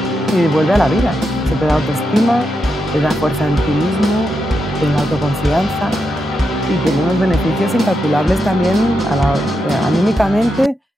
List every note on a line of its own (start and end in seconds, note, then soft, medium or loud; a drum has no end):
0.00 0.71 G2 medium
0.00 0.51 C3 loud
0.00 2.63 C3 medium
0.00 0.28 G3 medium
0.00 2.63 G3 medium
0.00 0.28 C4 loud
0.00 2.64 C4 medium
0.00 0.30 D4 loud
0.00 2.65 D4 medium
0.00 0.29 G4 medium
0.00 0.31 G4 loud
0.00 2.65 G4 medium
0.05 0.51 C4 medium
0.05 crash medium
0.28 0.77 G3 medium
0.28 0.53 C4 medium
0.28 0.53 D4 medium
0.28 0.51 G4 medium
0.28 snare loud
0.28 tambourine loud
0.28 crash medium
0.52 0.76 C4 medium
0.52 0.78 D4 medium
0.52 0.78 G4 medium
0.52 crash medium
0.75 1.65 C2 medium
0.75 1.23 C3 loud
0.75 1.71 G3 loud
0.75 1.02 C4 loud
0.75 1.01 D4 loud
0.75 1.00 G4 loud
0.75 kick loud
0.75 crash medium
0.99 1.72 D4 medium
0.99 1.73 G4 medium
0.99 kick medium
0.99 crash medium
1.03 1.71 C4 medium
1.11 snare soft
1.22 1.45 C4 medium
1.22 snare loud
1.22 tambourine loud
1.22 crash medium
1.46 1.92 C4 medium
1.46 kick medium
1.46 crash medium
1.70 1.92 C2 loud
1.70 2.40 C3 medium
1.70 2.17 G3 medium
1.70 2.17 C4 loud
1.70 2.19 D4 medium
1.70 2.20 G4 loud
1.70 kick loud
1.70 crash medium
1.93 2.60 G2 medium
1.93 2.38 C4 medium
1.93 crash medium
2.16 2.64 G3 medium
2.16 2.42 C4 medium
2.16 2.41 D4 medium
2.16 2.40 G4 medium
2.16 snare loud
2.16 tambourine loud
2.16 crash medium
2.40 2.64 C4 medium
2.40 2.65 D4 medium
2.40 2.66 G4 medium
2.40 crash medium
2.63 3.54 G1 loud
2.63 3.56 G2 loud
2.63 3.11 D3 medium
2.63 3.08 E3 medium
2.63 2.89 G3 medium
2.63 2.88 B3 loud
2.63 2.87 D4 medium
2.63 2.86 G4 loud
2.63 kick loud
2.63 crash medium
2.87 3.57 G3 medium
2.87 3.57 B3 medium
2.87 3.58 D4 medium
2.87 3.58 G4 medium
2.87 crash medium
3.10 4.28 E3 medium
3.10 snare loud
3.10 tambourine loud
3.10 crash medium
3.34 3.80 B3 medium
3.34 crash medium
3.56 3.79 G1 loud
3.56 4.27 G2 loud
3.56 4.28 D3 loud
3.56 4.02 G3 loud
3.56 4.02 B3 loud
3.56 4.04 D4 loud
3.56 4.05 G4 loud
3.56 kick loud
3.56 crash medium
3.79 4.47 D2 loud
3.79 4.27 B3 medium
3.79 crash medium
4.02 4.28 G3 medium
4.02 4.26 B3 medium
4.02 4.26 D4 medium
4.02 4.25 G4 medium
4.02 snare loud
4.02 tambourine medium
4.02 crash medium
4.26 4.50 G3 medium
4.26 4.50 B3 medium
4.26 4.51 D4 medium
4.26 4.51 G4 medium
4.26 crash medium
4.49 5.42 G1 loud
4.49 4.98 G2 medium
4.49 4.98 D3 loud
4.49 4.97 E3 medium
4.49 4.75 G3 loud
4.49 4.73 B3 loud
4.49 4.73 D4 loud
4.49 4.72 G4 loud
4.49 kick loud
4.49 crash medium
4.72 5.45 G3 medium
4.72 5.44 B3 medium
4.72 5.45 D4 medium
4.72 5.46 G4 medium
4.72 crash medium
4.98 6.16 E3 medium
4.98 snare loud
4.98 tambourine loud
4.98 crash medium
5.22 5.68 B3 medium
5.22 crash medium
5.44 5.67 G1 loud
5.44 6.15 G2 loud
5.44 6.16 D3 loud
5.44 5.91 G3 loud
5.44 5.91 B3 loud
5.44 5.93 D4 loud
5.44 5.94 G4 loud
5.44 kick loud
5.44 crash medium
5.68 6.35 D2 medium
5.68 6.15 B3 medium
5.68 crash medium
5.91 6.18 G3 medium
5.91 6.17 B3 medium
5.91 6.17 D4 medium
5.91 6.16 G4 medium
5.91 snare loud
5.91 tambourine loud
5.91 crash medium
6.16 6.39 G3 medium
6.16 6.39 B3 medium
6.16 6.41 D4 medium
6.16 6.41 G4 medium
6.16 crash medium
6.39 7.30 C2 loud
6.39 6.87 C3 loud
6.39 7.34 G3 loud
6.39 6.64 C4 loud
6.39 6.64 D4 loud
6.39 6.63 G4 loud
6.39 kick loud
6.39 crash medium
6.62 7.34 C4 medium
6.62 7.36 D4 medium
6.62 7.36 G4 medium
6.62 crash medium
6.87 7.10 C4 medium
6.87 snare loud
6.87 tambourine loud
6.87 crash medium
7.10 7.56 C4 medium
7.10 crash medium
7.33 7.56 C2 loud
7.33 8.04 C3 loud
7.33 7.80 G3 loud
7.33 7.81 C4 loud
7.33 7.83 D4 loud
7.33 7.82 G4 loud
7.33 kick loud
7.33 crash medium
7.57 8.24 G2 medium
7.57 8.03 C4 medium
7.57 crash medium
7.79 8.27 G3 medium
7.79 8.04 C4 medium
7.79 8.04 D4 medium
7.79 snare loud
7.79 tambourine loud
7.79 crash medium
7.84 8.02 G4 medium
8.03 8.27 C4 medium
8.03 8.29 D4 medium
8.03 8.26 G4 medium
8.03 crash medium
8.27 9.18 G1 loud
8.27 8.75 G2 medium
8.27 8.75 D3 loud
8.27 8.53 G3 loud
8.27 8.52 B3 loud
8.27 8.51 D4 loud
8.27 8.50 G4 medium
8.27 kick medium
8.27 snare medium
8.39 snare medium
8.51 9.24 G3 medium
8.51 9.24 B3 medium
8.51 9.24 D4 medium
8.51 9.25 G4 medium
8.63 snare medium
8.74 snare medium
8.74 tambourine loud
8.98 9.45 B3 medium
8.98 snare loud
9.11 snare medium
9.22 9.44 G1 loud
9.22 9.94 G2 medium
9.22 9.94 D3 medium
9.22 9.68 G3 medium
9.22 9.69 B3 loud
9.22 9.70 D4 loud
9.22 9.71 G4 medium
9.22 kick loud
9.34 snare medium
9.45 9.66 F#2 medium
9.45 9.92 B3 medium
9.45 snare medium
9.69 9.91 E2 medium
9.69 9.95 G3 medium
9.69 9.95 B3 medium
9.69 9.94 D4 medium
9.69 9.93 G4 medium
9.69 snare medium
9.69 tambourine loud
9.81 snare medium
9.93 10.15 D2 medium
9.93 10.17 G3 medium
9.93 10.17 B3 medium
9.93 10.16 D4 medium
9.93 10.16 G4 medium
9.93 snare loud
10.05 snare medium
10.16 10.60 D2 medium
10.16 10.66 D3 medium
10.16 10.66 F#3 medium
10.16 kick loud
10.16 crash medium
10.40 10.63 F#3 medium
10.40 10.66 F#4 medium
10.40 closed hi-hat medium
10.53 snare soft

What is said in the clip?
y vuelve a la vida. Eso te da autoestima, te da fuerza en ti mismo, te da autoconfianza y tiene unos beneficios incalculables también eh, anímicamente